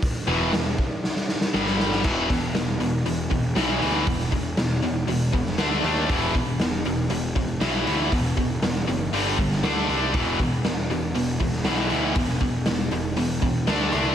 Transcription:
<<
  \new Staff \with { instrumentName = "Overdriven electric guitar" } { \clef bass \time 4/4 \key e \minor \tempo 4 = 119 r8 <e, b, e>8 <e, b,>8 r4. <g, d g>4 | <e, b, e>8 <e, b,>8 <e, b,>8 <e, b,>8 <e, b,>8 <e, b,>8 <e, b, e>8 <e, b, e>8 | <e, b,>8 <e, b,>8 <e, b,>8 <e, b,>8 <e, b,>8 <e, b,>8 <d a d'>8 <d a d'>8 | <e, b, e>8 <e, b,>8 <e, b,>8 <e, b,>8 <e, b,>8 <e, b,>8 <e, b, e>8 <e, b, e>8 |
<e, b,>8 <e, b,>8 <e, b,>8 <e, b,>8 <g, d g>8 <g, d>8 <d a d'>8 <d a d'>8 | <e, b, e>8 <e, b,>8 <e, b,>8 <e, b,>8 <e, b,>8 <e, b,>8 <e, b, e>8 <e, b, e>8 | <e, b,>8 <e, b,>8 <e, b,>8 <e, b,>8 <e, b,>8 <e, b,>8 <d a d'>8 <d a d'>8 | }
  \new Staff \with { instrumentName = "Picked electric bass" } { \clef bass \time 4/4 \key e \minor r8 e,,8 e,,8 r4. g,,4 | e,,8 e,,8 e,,8 e,,8 e,,8 e,,8 b,,8 d,8 | e,,8 e,,8 e,,8 e,,8 e,,8 e,,8 d,8 dis,8 | e,,8 e,,8 e,,8 e,,8 e,,8 e,,8 b,,8 d,8 |
e,,8 e,,8 e,,8 fis,,8 g,,8 g,,8 d,8 c,8 | e,,8 e,,8 e,,8 e,,8 e,,8 e,,8 b,,8 d,8 | e,,8 e,,8 e,,8 e,,8 e,,8 e,,8 d,8 c,8 | }
  \new DrumStaff \with { instrumentName = "Drums" } \drummode { \time 4/4 <hho bd>4 <hho sn>8 bd8 sn16 sn16 sn16 sn16 sn16 sn16 sn16 sn16 | <cymc bd>8 <hho bd>8 <hho sn>8 hho8 hho8 <hho bd>8 <hho sn>8 hho8 | <hho bd>16 sn16 <hho bd>8 <hho sn>8 hho8 hho8 <hho bd>16 sn16 <hho sn>8 hho8 | <hho bd>8 <hho bd>8 <hho sn>8 hho8 hho8 <hho bd>8 <hho sn>8 hho8 |
<hho bd>8 <hho bd>8 <hho sn>8 hho8 hho8 <hho bd>16 sn16 <hho sn>8 hho8 | <hho bd>8 <hho bd>8 <hho sn>8 hho8 hho8 <hho bd>16 sn16 <hho sn>8 hho8 | <hho bd>16 sn16 <hho bd>8 <hho sn>8 hho8 hho8 <hho bd>8 <hho sn>8 hho8 | }
>>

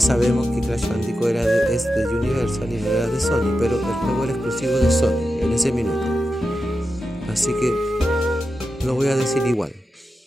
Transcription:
<<
  \new Staff \with { instrumentName = "Alto flute" } { \time 4/4 \key des \lydian \tempo 4 = 150 r2. r8 des''8 | c''8 des''8 bes'8 aes'4 r8 c''8 a'8 | bes'8 aes'8 g'8 fes'8 ees'8 g'8 bes'8 c''8~ | c''4 r4. g'4. |
aes'4 r4. aes'4. | bes'4 r4. g'4. | }
  \new Staff \with { instrumentName = "Nylon-string guitar" } { \time 4/4 \key des \lydian << { <bes ees' g'>8 <bes ees' g'>4. <aes ees' g'>4. r8 | <f c' ees'>4 r8 <f c' ees'>4. <f c' ees'>4 | <g des' fes'>8 <g des' fes'>4 <g des' fes'>8 <g des' fes'>2 | <bes c' g'>4. <bes c' g'>4. <bes c' g'>8 r8 |
<f c' ees'>8 <f c' ees'>4 <f c' ees'>8 <f c' ees'>4. r8 | <des' g' c''>4. <des' g' c''>4. <des' g' c''>8 r8 | } \\ { c2 f2 | des2 aes,2 | ees2 bes,2 | ees2 ees2 |
des2 aes,2 | ees2 bes,2 | } >> }
  \new Staff \with { instrumentName = "Upright bass" } { \clef bass \time 4/4 \key des \lydian c,2 f,8 r4. | des,4. aes,,8 aes,,2 | ees,4. bes,,8 bes,,2 | ees,4. ees,8 ees,2 |
des,4. aes,,8 aes,,2 | ees,4. bes,,8 bes,,2 | }
  \new DrumStaff \with { instrumentName = "Drums" } \drummode { \time 4/4 <hh bd>8 <hh ss>8 hh8 <hh bd>8 <hh bd ss>8 hh8 hh8 <hh bd>8 | r4 r4 r4 r4 | r4 r4 r4 r4 | r4 r4 r4 r4 |
r4 r4 r4 r4 | <hh bd ss>8 hh8 hh8 <hh ss>8 <hh bd>8 hh8 <hh ss>8 hh8 | }
>>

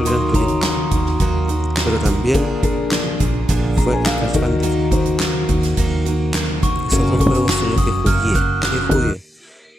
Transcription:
<<
  \new Staff \with { instrumentName = "Glockenspiel" } { \time 4/4 \key ees \dorian \tempo 4 = 105 c'''8 bes''4 r2 r8 | r1 | r2. r8 des'''8~ | des'''8 des'''4 ees'''8 f'''8 ges'''8 ges'''8 ges'''8 | }
  \new Staff \with { instrumentName = "Felt piano" } { \time 4/4 \key ees \dorian << { r1 | r2 r8 bes''16 aes''16 f''16 d''8 r16 | r1 | r1 | } \\ { <ees' ges' bes'>8 <ees' ges' des''>4. r2 | <d' aes' bes'>8 <d' aes' bes'>4. r4. <ees' ges' bes'>8~ | <ees' ges' bes'>8 <ees' ges' c''>4. r2 | <des' ges' bes'>8 <des' ges' bes'>4. r4. <ees' ges' bes'>8 | } >> }
  \new Staff \with { instrumentName = "Felt piano" } { \clef bass \time 4/4 \key ees \dorian ees4 r2. | bes,4. r2 ees8~ | ees4 r2. | r2. r8 ees8 | }
  \new Staff \with { instrumentName = "Steel-string acoustic guitar" } { \time 4/4 \key ees \dorian <ees ges bes ees' ges'>8 <bes ees' ges'>8 <ges bes ees' ges'>8 <bes ees' ges'>8 <ees ges bes ees' ges'>8 <bes ees' ges'>8 <ges bes ees' ges'>8 <bes ees' ges'>8 | <bes, d f bes d' aes'>8 <f bes d' aes'>8 <f bes d' aes'>8 <f bes d' aes'>8 <bes, d f bes d' aes'>8 <f bes d' aes'>8 <f bes d' aes'>8 <bes ees' ges'>8 | <ees ges bes ees' ges'>8 <bes ees' ges'>8 <ges bes ees' ges'>8 <bes ees' ges'>8 <ees ges bes ees' ges'>8 <bes ees' ges'>8 <ges bes ees' ges'>8 <bes ees' ges'>8 | <ges, des ges bes des' ges'>8 <ges bes des' ges'>8 <ges bes des' ges'>8 <ges bes des' ges'>8 <ges, des ges bes des' ges'>8 <ges bes des' ges'>8 <ges bes des' ges'>8 <bes ees' ges'>8 | }
  \new Staff \with { instrumentName = "Fingered electric bass" } { \clef bass \time 4/4 \key ees \dorian ees,4. ees,8 ees,2 | bes,,4. bes,,8 bes,,4. ees,8~ | ees,4. ees,8 ees,2 | ges,,4. ges,,8 ges,,4. ees,8 | }
  \new DrumStaff \with { instrumentName = "Drums" } \drummode { \time 4/4 hh8 <hh bd>16 hh16 <hc hh sn>8 <hh bd>16 sn16 <hh bd>8 hh8 <hc hh sn>8 <hh bd>8 | <hh bd>8 <hh bd>8 <hc hh sn>8 <hh bd>8 <hh bd>8 <hh bd>8 <hc hh sn>8 <hh bd>8 | hh8 <hh bd>16 hh16 <hc hh sn>8 <hh bd>16 <hh sn>16 <hh bd>8 hh8 <hc hh sn>8 <hh bd>8 | <hh bd>8 <hh bd>16 hh16 <hc hh sn>8 <hh bd>8 <hh bd>8 <hh bd>8 <hc hh sn>8 <hh bd>8 | }
>>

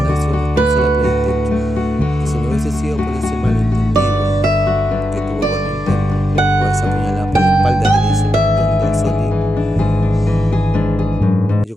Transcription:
<<
  \new Staff \with { instrumentName = "Steel-string acoustic guitar" } { \time 4/4 \key g \major \tempo 4 = 62 d''8 b'2 r4. | d''8 e''4 d''4 fis''4 g''8 | gis''8 e''2. r8 | }
  \new Staff \with { instrumentName = "Nylon-string guitar" } { \time 4/4 \key g \major << { fis'16 fis'8 fis'16 fis'16 fis'8 fis'16 fis'16 fis'8 fis'16 fis'16 fis'8 fis'16 | fis'16 d'8 fis'16 d'16 fis'8 d'16 fis'16 d'8 fis'16 d'4 | gis'16 d'8 gis'16 d'16 gis'8 d'16 gis'16 d'8 gis'16 d'16 gis'8. | } \\ { d8 a8 a,8 a8 d8 a8 a,8 a8 | g,8 d8 g,8 d8 g,8 d8 g,8 fis,16 g,16 | gis,8 e8 gis,8 e8 gis,8 e8 gis,8 fis,16 gis,16 | } >> }
  \new Staff \with { instrumentName = "Fingered electric bass" } { \clef bass \time 4/4 \key g \major d,2 d,4. a,,8 | g,,2 g,,4. fis,,8 | gis,,2 gis,,4. gis,8 | }
>>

